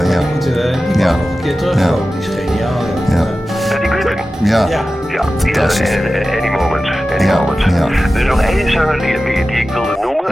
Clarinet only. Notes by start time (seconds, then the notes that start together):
Already playing: A4
0.21 A#4
0.74 C5
1.43 A#4
1.79 A4
1.97 G4
2.12 A4
2.65 G4
2.96 A4
3.49 C#5
4.55 A4
4.73 G4
5.03 A4
5.22 G4
5.41 A4
5.71 C5
6.25 D5
6.94 C#5
7.47 A4
7.62 A#4
8.16 A4
8.47 A#4
8.99 C5
9.69 D5